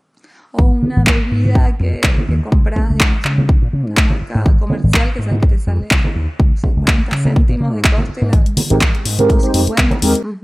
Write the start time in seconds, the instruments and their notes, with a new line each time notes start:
0.59 slap bass G#1, kick
0.83 high conga
0.95 slap bass G#1, tambourine
1.07 slap bass G#1, kick, clap
1.21 tambourine
1.32 slap bass G#2
1.45 tambourine, high conga
1.55 kick
1.80 slap bass F2
1.93 muted slap bass stroke, tambourine
2.04 slap bass C2, kick, clap
2.17 tambourine, high conga
2.28 slap bass D#2
2.41 tambourine
2.52 slap bass C#2, kick
2.66 tambourine
2.76 kick, high conga
2.89 slap bass C#2, tambourine
3.00 slap bass C#2, kick, clap
3.14 tambourine
3.25 slap bass C#3, clap
3.38 tambourine, high conga
3.49 kick
3.62 slap bass A#2
3.73 slap bass C#3
3.87 slap bass G#2, tambourine
3.97 kick, clap
4.10 tambourine, high conga
4.22 muted slap bass stroke
4.35 slap bass G#2
4.46 slap bass G#1, kick
4.59 tambourine
4.70 high conga
4.83 slap bass G#1, tambourine
4.94 kick, clap
5.08 tambourine
5.19 slap bass G#2
5.31 tambourine, high conga
5.43 kick
5.56 tambourine
5.67 slap bass F2
5.80 muted slap bass stroke, tambourine
5.91 slap bass C2, kick, clap, tambourine
6.04 tambourine, high conga
6.16 slap bass D#2
6.28 tambourine
6.40 slap bass C#2, kick
6.53 tambourine
6.63 kick, high conga
6.77 slap bass C#2, tambourine
6.88 slap bass C#2, kick, clap
7.01 tambourine
7.12 slap bass C#3, clap
7.25 tambourine, high conga
7.36 kick
7.49 slap bass A#2, tambourine
7.60 slap bass C#3
7.73 slap bass G#2, tambourine
7.85 kick, clap
7.98 tambourine, high conga
8.09 muted slap bass stroke
8.22 slap bass G#2, tambourine
8.33 slap bass G#1, kick, closed hi-hat
8.46 closed hi-hat, tambourine
8.57 open hi-hat, high conga
8.70 slap bass G#1, analog polysynth G#3 C4 D#4 G4 A#4, closed hi-hat, tambourine
8.81 kick, clap, closed hi-hat
8.95 closed hi-hat, tambourine
9.05 slap bass G#2, open hi-hat
9.18 analog polysynth G#3 C4 D#4 G4 A#4, closed hi-hat, tambourine, high conga
9.30 kick, closed hi-hat
9.42 analog polysynth G#3 C4 D#4 G4 C5, closed hi-hat, tambourine
9.53 slap bass F2, analog polysynth G#3 C4 D#4 G4 C5, open hi-hat
9.66 muted slap bass stroke, closed hi-hat, tambourine
9.78 slap bass C2, kick, clap, closed hi-hat
9.91 closed hi-hat, tambourine, high conga
10.02 slap bass D#2, analog polysynth G#3 C4 D#4 G4 A#4, open hi-hat
10.15 closed hi-hat, tambourine